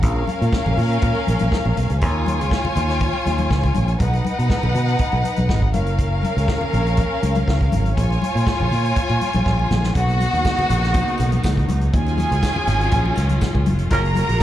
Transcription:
0.03 A#1 C#4 A#4 F5, kick, closed hi-hat, muted conga
0.16 muted conga
0.28 closed hi-hat, high conga
0.42 A#2, closed hi-hat
0.53 kick, snare, muted conga
0.66 A#1, low conga
0.77 A#2, open hi-hat, low conga
0.91 closed hi-hat
1.02 A#2, kick, closed hi-hat, muted conga
1.15 muted conga
1.27 A#1, closed hi-hat, high conga
1.39 A#1, closed hi-hat, high conga
1.52 kick, snare, muted conga
1.65 A#1, muted conga
1.77 B1, closed hi-hat, high conga
1.90 C#2, closed hi-hat
2.01 D#2 F4 C#5 G#5, kick, closed hi-hat
2.26 closed hi-hat, high conga
2.41 C#2, closed hi-hat
2.51 kick, snare, muted conga
2.65 muted conga, low conga
2.76 D#2, closed hi-hat, low conga
2.90 snare, closed hi-hat
3.00 kick, closed hi-hat, muted conga
3.13 muted conga
3.26 D#2, closed hi-hat, high conga
3.38 closed hi-hat, high conga
3.50 C#2, kick, snare, muted conga
3.63 kick, closed hi-hat, muted conga
3.75 A#1, closed hi-hat, high conga
3.88 closed hi-hat
4.00 B1 D#4 B4 F#5, kick, closed hi-hat, muted conga
4.14 closed hi-hat, muted conga
4.25 closed hi-hat, high conga
4.39 B2, closed hi-hat
4.50 kick, snare, muted conga
4.63 B1, muted conga, low conga
4.75 B2, closed hi-hat, low conga
4.88 closed hi-hat
4.99 kick, closed hi-hat
5.12 B1, muted conga
5.24 closed hi-hat, high conga
5.36 B1, closed hi-hat, high conga
5.49 G#1, kick, snare
5.62 kick
5.74 F#1 C#4 A#4 F5, closed hi-hat, high conga
5.86 closed hi-hat
5.98 kick, closed hi-hat
6.23 closed hi-hat, high conga
6.37 C#2, closed hi-hat
6.48 kick, snare
6.61 muted conga, low conga
6.73 A#1, closed hi-hat, low conga
6.86 closed hi-hat
6.97 kick, closed hi-hat
7.23 C#2, closed hi-hat, high conga
7.35 closed hi-hat, high conga
7.48 C#2, kick, snare
7.61 kick, closed hi-hat, muted conga
7.72 G#1, closed hi-hat, high conga
7.86 closed hi-hat
7.97 A#1 F4 C#5 G#5, kick, closed hi-hat
8.10 closed hi-hat, muted conga
8.22 closed hi-hat, high conga
8.35 A#2, closed hi-hat
8.47 kick, snare, muted conga
8.60 A#1, low conga
8.72 A#2, open hi-hat, low conga
8.85 closed hi-hat
8.96 kick, closed hi-hat
9.09 A#2, closed hi-hat, muted conga
9.21 closed hi-hat, high conga
9.33 A#1, closed hi-hat, high conga
9.46 A#1, kick, snare
9.59 muted conga
9.71 A#1, snare, high conga, low conga
9.84 snare
9.95 B1 C#3 A#3 B3 D#4 F#4 F#5, kick, closed hi-hat
10.09 closed hi-hat, muted conga
10.20 closed hi-hat, tambourine, high conga
10.33 D#2, closed hi-hat
10.45 kick, snare, tambourine, muted conga
10.59 closed hi-hat, muted conga, low conga
10.69 A#1, closed hi-hat, tambourine, low conga
10.84 snare, closed hi-hat
10.94 kick, closed hi-hat, tambourine, muted conga
11.08 closed hi-hat
11.18 B1, closed hi-hat, tambourine, high conga
11.32 closed hi-hat, high conga
11.43 C#2, kick, snare, tambourine, muted conga
11.57 kick, closed hi-hat
11.69 C#2, closed hi-hat, tambourine, high conga
11.81 closed hi-hat
11.93 D#2 D#3 F#3 C#4 F4 G#4 G#5, kick, closed hi-hat, muted conga
12.07 closed hi-hat, muted conga
12.18 closed hi-hat, tambourine, high conga
12.31 C#2, closed hi-hat
12.43 kick, snare, tambourine, muted conga
12.56 low conga
12.67 G#1, closed hi-hat, tambourine, low conga
12.81 closed hi-hat
12.91 A#1, kick, closed hi-hat, tambourine, muted conga
13.06 muted conga
13.16 C#2, closed hi-hat, tambourine, high conga
13.29 closed hi-hat, high conga
13.41 kick, snare, tambourine, muted conga
13.55 C#2, kick, muted conga
13.66 F#1, closed hi-hat, high conga
13.79 F1, closed hi-hat
13.90 F#1 G#3 A#3 C#4 F4 F#4 A#4 A#5, kick, closed hi-hat, tambourine, muted conga
14.05 closed hi-hat
14.15 A#3 C#4 F4 A#4, closed hi-hat, tambourine, high conga
14.29 A#1, closed hi-hat

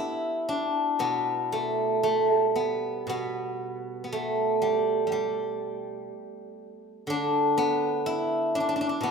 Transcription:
Already playing: B3 D4 E4 G4 A4 B4 D5 E5
0.49 D4
0.99 B2 B3
1.52 A3
2.03 A3
2.34 G3
2.56 B3
3.07 B2 B3
4.04 B3
4.12 A3
4.62 G3
5.07 G3
5.12 G3
7.07 D3 D4
7.58 B3
8.06 E4
8.55 D4
8.60 D4
8.69 D4
8.76 D4
8.81 D4
8.89 D4
9.01 B2 B3

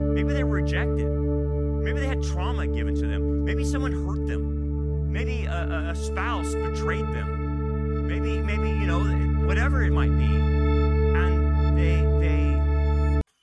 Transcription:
Already playing: D2 D3 D4 A4 D5
3.72 D2 D3 A4, impact
4.50 E5

